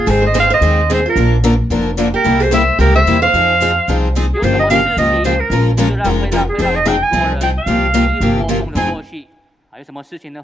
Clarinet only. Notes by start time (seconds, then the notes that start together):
0.00 G#4
0.10 C5
0.26 D#5
0.40 F5
0.54 D#5
0.94 C5
1.09 A#4
2.15 A#4
2.42 C5
2.53 E5
2.81 A#4
2.95 E5
3.22 F5
4.33 G#4
4.44 C5
4.60 D#5
4.70 F5
4.98 D#5
5.25 C5
5.40 A#4
6.49 G#4
6.61 C5
6.75 D#5
6.88 G5
7.03 G#5
7.43 G5
7.58 F5
8.77 G#5